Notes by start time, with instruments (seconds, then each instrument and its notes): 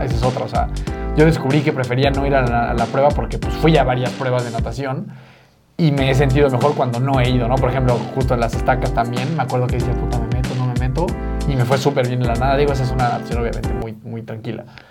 Already playing: upright piano G3 B3 D4 F4 G4
0.10 sub bass G1, kick
0.23 snare, clap, closed hi-hat
0.55 sub bass G1, kick, closed hi-hat
0.76 closed hi-hat
0.87 sub bass A1, upright piano G3 A3 C4 E4 G4, kick, closed hi-hat
1.20 closed hi-hat
1.51 snare, clap, closed hi-hat
1.84 closed hi-hat
2.03 sub bass G1, upright piano G3 A3 C4 E4 G4, kick
2.14 kick, closed hi-hat
2.45 upright piano G3 A3 C4 E4 G4, kick, closed hi-hat
2.67 sub bass A1
2.79 snare, clap, closed hi-hat
3.10 sub bass F1, kick, closed hi-hat
3.32 closed hi-hat
3.42 sub bass G1, upright piano G3 B3 D4 F4 G4, kick, closed hi-hat
3.75 closed hi-hat
4.06 snare, clap, closed hi-hat
4.39 open hi-hat
4.58 sub bass A1, kick
5.97 sub bass A1, upright piano G3 A3 C4 E4 G4, kick, closed hi-hat, shaker
6.29 closed hi-hat, shaker
6.49 shaker
6.61 snare, clap, closed hi-hat, shaker
6.93 closed hi-hat, shaker
7.13 sub bass G1, upright piano G3 A3 C4 E4 G4, kick, shaker
7.25 kick, closed hi-hat, shaker
7.56 upright piano G3 A3 C4 E4 G4, kick, closed hi-hat, shaker
7.78 sub bass A1
7.89 snare, clap, closed hi-hat, shaker
8.21 sub bass F1, kick, closed hi-hat, shaker
8.42 closed hi-hat
8.53 sub bass G1, upright piano G3 B3 D4 F4 G4, kick, closed hi-hat, shaker
8.85 closed hi-hat, shaker
9.05 shaker
9.17 snare, clap, closed hi-hat, shaker
9.49 closed hi-hat, shaker
9.69 sub bass A1, kick, shaker
9.80 upright piano G3 B3 D4 F4 G4, kick, closed hi-hat, shaker
10.13 closed hi-hat, shaker
10.32 sub bass G1, kick
10.44 snare, clap, closed hi-hat, shaker
10.76 sub bass G1, kick, closed hi-hat, shaker
10.98 closed hi-hat
11.08 sub bass A1, upright piano G3 A3 C4 E4 G4, kick, closed hi-hat, shaker
11.40 closed hi-hat, shaker
11.60 shaker
11.72 snare, clap, closed hi-hat, shaker
12.04 closed hi-hat, shaker
12.24 sub bass G1, upright piano G3 A3 C4 E4 G4, kick, shaker
12.35 kick, closed hi-hat, shaker
12.66 upright piano G3 A3 C4 E4 G4, kick, closed hi-hat, shaker
12.89 sub bass A1
13.00 snare, clap, closed hi-hat, shaker
13.31 sub bass F1, kick, closed hi-hat, shaker
13.53 closed hi-hat
13.63 sub bass G1, upright piano G3 B3 D4 F4 G4, kick, closed hi-hat, shaker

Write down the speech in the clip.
Esa es otra. O sea, yo descubrí que prefería no ir a la, a la prueba porque pues fui a varias pruebas de natación y me he sentido mejor cuando no he ido, ¿no? Por ejemplo, justo en las estacas también, me acuerdo que decía, puta, me meto, no me meto, y me fue súper bien en la nada. Digo, esa es una natación obviamente muy, muy tranquila,